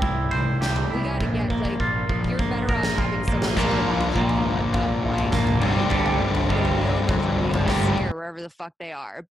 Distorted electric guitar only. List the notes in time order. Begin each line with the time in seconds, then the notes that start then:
3.56 A#2 F3 A#3 D4 F4
3.60 A#4
5.61 G2 D3 G3 C4 D4 G4
7.66 G2 D3 G3 C4 D4
7.70 G4